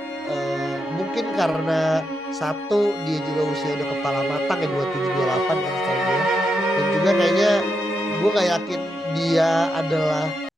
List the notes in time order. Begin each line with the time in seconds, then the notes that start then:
Already playing: C#4 C#5 F5
0.00 D#4
0.26 F4
0.77 D#4 G#4 G#5
1.77 C#4 A#4 G#5
2.72 C#4 G#4 F5
3.20 A#4 F5
3.69 G#4 C#5
4.66 F#3 F#4 A#4 F#5
5.15 A#4
5.61 F#3 A#4 D#5
6.57 G3 C#5 D#5
7.08 F4 D#5
7.60 G#3 D#4 C5
8.69 C#4 C#5 F5
9.85 F5
10.43 D#5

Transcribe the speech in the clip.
uh, mungkin karena satu dia juga usia udah kepala matang ya dua tujuh dua delapan kan setahu gue dan juga kayaknya gue nggak yakin dia adalah